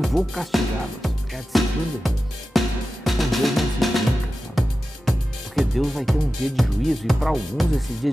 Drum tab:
HH |xxoxxxoxxxoxxxox|xxoxxxoxxxoxxxox|xxoxxxoxxxoxxxox|xxoxxxoxxxoxxxox|
SD |----o-------o---|----o---ooooo-oo|----------------|----------------|
T2 |----------------|----------------|o---o---o---o---|o---o---o---o---|
BD |o---o---o---o---|o---o---o---o---|o---o---o---o---|o---o---o---o---|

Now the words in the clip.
vou castigá-los. É a disciplina de Deus. Com Deus não se brinca, sabe? Porque Deus vai ter um dia de juízo e para alguns esse dia